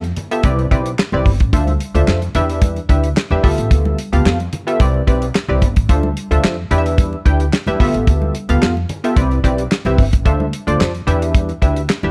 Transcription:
Already playing: F2
0.04 closed hi-hat, muted conga
0.16 closed hi-hat, low conga
0.31 B3 F4 G4 A4 E5, closed hi-hat
0.43 C2 C4 E4 G4 B4 D5, kick, closed hi-hat, high conga
0.59 closed hi-hat, muted conga
0.71 B1 C4 E4 G4 B4 D5, kick, closed hi-hat
0.86 closed hi-hat
0.99 snare, clap
1.12 C2 C4 E4 G4 B4 D5, high conga, low conga
1.26 G1, kick, open hi-hat, low conga
1.40 A1, kick, closed hi-hat
1.53 D2 D4 F4 A4 C5 E5, kick, closed hi-hat, muted conga
1.67 closed hi-hat, high conga
1.80 closed hi-hat
1.94 D2 D4 F4 A4 C5 E5, closed hi-hat
2.07 F2, snare, clap, muted conga
2.22 closed hi-hat, muted conga
2.35 E2 D4 E4 G4 B4 E5, closed hi-hat, low conga
2.50 closed hi-hat
2.62 kick, closed hi-hat, high conga
2.76 closed hi-hat, muted conga
2.89 D2 D4 E4 G4 B4 E5, kick, closed hi-hat
3.04 closed hi-hat
3.17 snare, clap, muted conga
3.31 E2 D4 E4 G4 B4 E5, high conga, low conga
3.43 D2 B3 F4 G4 A4 E5, kick, open hi-hat, low conga
3.58 A1, closed hi-hat
3.71 D2, kick, closed hi-hat, muted conga
3.85 muted conga, high conga
3.99 closed hi-hat
4.12 D2 B3 F4 G4 A4 F5, closed hi-hat
4.25 F2, snare, clap
4.40 closed hi-hat, muted conga
4.53 closed hi-hat, low conga
4.67 B3 F4 G4 A4 E5, closed hi-hat
4.80 C2 C4 E4 G4 B4 D5, kick, closed hi-hat, high conga
4.94 muted conga
5.07 B1 C4 E4 G4 B4 D5, kick, closed hi-hat
5.22 closed hi-hat
5.35 snare, clap, muted conga
5.48 C2 C4 E4 G4 B4 D5, high conga, low conga
5.62 G1, kick, closed hi-hat, low conga
5.76 A1, kick, closed hi-hat
5.89 D2 D4 F4 A4 C5 E5, kick, closed hi-hat, muted conga
6.03 muted conga, high conga
6.17 closed hi-hat
6.31 D2 D4 F4 A4 C5 E5, closed hi-hat
6.43 F2, snare, clap
6.71 E2 D4 E4 G4 B4 D5, closed hi-hat, low conga
6.78 E5
6.86 closed hi-hat
6.98 kick, closed hi-hat, muted conga, high conga
7.13 muted conga
7.25 D2 D4 E4 G4 B4 G5, kick, closed hi-hat
7.40 closed hi-hat
7.53 snare, clap, muted conga
7.67 E2 D4 E4 G4 B4 E5, closed hi-hat, high conga, low conga
7.80 D2 B3 F4 G4 A4 E5, kick, open hi-hat, low conga
7.94 A1, closed hi-hat
8.07 D2, kick, closed hi-hat
8.22 high conga
8.35 closed hi-hat
8.49 D2 B3 F4 G4 A4 F5, closed hi-hat
8.62 F2, snare, clap
8.77 muted conga
8.89 closed hi-hat, low conga
9.04 B3 F4 G4 A4 E5, closed hi-hat
9.16 C2 C4 E4 G4 B4 D5, kick, closed hi-hat, high conga
9.31 closed hi-hat, muted conga
9.44 B1 C4 E4 G4 B4 D5, kick, closed hi-hat
9.58 closed hi-hat
9.72 snare, clap
9.85 C2 C4 E4 G4 B4 E5, closed hi-hat, muted conga, high conga, low conga
9.98 G1, kick, open hi-hat, low conga
10.13 A1, kick, closed hi-hat
10.25 D2 D4 F4 A4 C5 E5, kick, closed hi-hat, muted conga
10.40 high conga
10.53 closed hi-hat
10.67 D2 D4 F4 A4 C5 D5, closed hi-hat
10.80 F2, snare, clap, muted conga
10.95 closed hi-hat
11.07 E2 D4 E4 G4 B4 E5, closed hi-hat, low conga
11.22 closed hi-hat
11.35 kick, closed hi-hat, high conga
11.49 closed hi-hat, muted conga
11.62 D2 D4 E4 G4 B4 E5, kick, closed hi-hat
11.76 closed hi-hat
11.90 snare, clap
12.03 E2 D4 E4 G4 B4 E5, muted conga, high conga, low conga

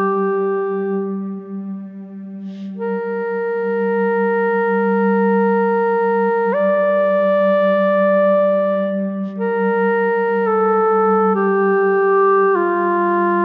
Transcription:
Already playing: G3 G4
1.44 G3
2.77 A#4
6.53 D5
9.38 A#4
10.47 A4
11.35 G4
12.56 F4

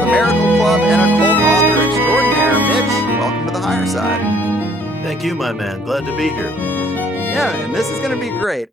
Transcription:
Already playing: D#2 B3 B4
0.05 A#3 F#4 B4 A#5
0.24 E2 G#3 G#5
0.43 B4
0.62 F#3 E4 F#5
0.81 G#3 B4 G#5
1.00 B3
1.19 E4 B4 E6
1.37 B1 D#4 G#4 D#6
1.57 G#4
1.75 C#4 D#4 C#6
1.94 B3 G#4 B5
2.14 B3
2.31 D#4 G#4 D#6
2.51 G#2 C#4 D#4 C#6
2.71 B3
2.89 B3 D#4 G#4 B5
3.07 A#2 A#3 D4 A#5
3.26 A#3
3.46 D4 F4
3.64 F#2 F#3 D#4 F#5
3.83 A#3
4.02 A#3 D#4 F#4 A#5
4.21 G#2 G#3 D#4 G#5
4.40 B3
4.60 F3 D#4 F4 F5
4.80 A#2 D#3 D#4 D#5
5.00 A#3
5.20 D#4 F4
5.40 A#2 D4
5.60 A#3
5.79 D4 F4
5.99 D#2 A#2 F#4 A#4
6.19 A#3 D#4 F#4
6.38 D#3 A#3 D#4 F#4 D#5
6.57 F#2 C#3 A#4 C#5
6.77 A#3 C#4 F#4
6.95 F#3 A#3 C#4 F#4 F#5
7.14 G#2 F3 F5
7.33 D#4 G#4 B4
7.52 D#3 D#4 G#4 B4 D#5
7.72 C#3 D#4 G#4 B4 C#5
7.90 D#4 G#4 B4
8.09 B2 D#4 G#4 B4
8.29 A#2 F4 A#4

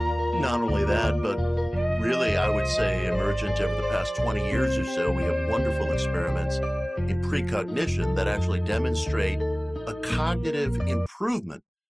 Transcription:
Already playing: F3 A#3 A#4 D5 A#5
0.00 D#2 F4
0.19 A#4
0.33 A#3
0.53 A#4
0.68 D2 D5
0.88 F4
1.03 D2 D5
1.23 A#4
1.38 E1 F4
1.57 A#4
1.73 F1 F3 D#5
2.09 G#4
2.28 F1
2.43 C2 C5
2.78 A#1 G#4
3.12 G#1 C5 D5
3.47 G#1 G#4
3.82 C5
4.18 B1 G#4
4.52 C2 C4 C5
4.87 G4
5.07 C2
5.22 D#2 D5
5.57 D2 G4
5.93 C2 D5
6.27 C2 G4
6.63 D5
6.97 F1 F3
7.33 F3
7.68 D#4
7.87 F1
8.02 C2 A4
8.37 F2 D#4
8.71 D#2 A4
9.06 D2 D#4
9.40 A4
9.76 A1 D#4
10.10 A#1 A#3
10.45 A#4
10.66 A#1
10.80 F2 D5

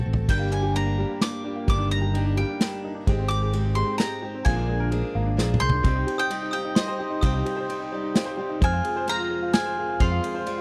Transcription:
Already playing: D3 A3 C4 F#4 A4
0.06 A1 C4
0.13 floor tom
0.28 G1 G2 D3 G3 A#3 D4 G4 A#4 G5, kick, crash
0.39 A#3
0.51 G3 A#3 D4 C5 G#5, ride
0.63 G4
0.73 G3 A#3 D4 G4 A#4 A#5, ride
0.86 A#3
0.97 G3 A#3 D4 G4 A#4
1.09 A#3
1.21 G3 A#3 D4 G4 A#4 D6, snare, ride
1.44 G3 A#3 D4 F4 G4
1.56 A#3
1.67 G1 G2 D#3 G3 A#3 D4 D#4 G4 A#4 D6, kick, ride
1.78 D4
1.91 G3 D4 D#4 A#4 A#5
2.01 G4
2.13 G3 A#3 D4 D#4 G4 A#4, ride
2.25 D4
2.37 G3 A#3 D4 D#4 G4 A#4 G5
2.49 D4
2.60 G3 A#3 D4 D#4 G4 A#4, snare, ride
2.84 G3 D4 D#4 A#4
2.95 D4
3.07 G#1 G#2 G#3 C4 D#4 G4 C5, kick, ride
3.19 C4
3.29 G#3 D#4 G4 A#4 D6, ride
3.42 G#4
3.53 G#3 C4 D#4 G4 C5, ride
3.65 C4
3.75 G#3 C4 D#4 G4 C5 C6
3.87 C4
3.98 G#3 C4 D#4 G4 C5 A#5, snare, ride
4.02 G4
4.22 G#3 C4 D#4 G4 C5
4.34 C4
4.45 A#1 A#2 D3 F3 G#3 A#3 D4 F4 G#4 A#4 G#5, kick, ride
4.56 D4
4.67 G#3 D4 F4 G#4 A#4
4.80 A#4
4.91 F3 G#3 A#3 D4 F4 G#4 A#4, ride
5.03 D4
5.15 G#1 G#3 A#3 D4 F4 A#4
5.26 D4
5.37 A#1 F3 G#3 A#3 D4 F4 G#4 A#4, snare
5.54 mid tom
5.60 C2 G#3 D4 F4 G#4 A#4 C6 G6
5.69 D4, floor tom
5.83 C2 C3 G3 C4 D#4 G4 C5 D#5, kick, ride
5.95 D#4
6.07 G3 C4 D#4 G4 C5 D#5, ride
6.18 C5 G5 D#6
6.29 G3 C4 D#4 G4 C5 D#5, ride
6.43 D#4
6.51 G3 C4 D#4 G4 C5 F5 G5 D#6
6.65 D#4
6.75 G3 C4 D#4 G4 C5 D#5 C6, snare, ride
6.88 C5
6.99 G3 C4 D#4 G4 C5 D#5
7.10 D#4
7.21 C2 C3 G3 C4 D#4 G4 C5 F5 G5 D#6, kick, ride
7.34 D#4
7.45 G3 C4 D#4 G4 C5 D#5, ride
7.57 C5
7.68 G3 C4 D#4 G4 C5 D#5, ride
7.80 D#4
7.92 G3 C4 D#4 G4 C5 D5
8.03 D#4
8.14 G3 C4 D#4 G4 C5 F5, snare, ride
8.26 C5
8.37 G3 C4 D#4 G4 C5 D5
8.49 D#4
8.60 F1 F2 F3 G#3 C4 F4 G#4 C5 G#5, kick, ride
8.65 F6
8.73 F4
8.84 F3 G#3 C4 G#4 C5, ride
8.96 C5
9.06 F3 G#3 C4 F4 G#4 C5 A#5 F6, ride
9.20 F4
9.30 F3 G#3 C4 G#4 C5
9.42 F4
9.53 F3 G#3 C4 F4 G#4 G#5 F6, snare, ride
9.65 C5
9.77 F3 G#3 C4 F4 G#4 A#4
9.88 F4
10.00 F1 F2 F3 G#3 C4 F4 G#4 C5 F5 C6, kick, ride
10.11 F4
10.22 F3 G#3 C4 G#4 C5, ride
10.35 C5
10.45 F3 G#3 C4 F4 G#4 D5, ride
10.58 F4

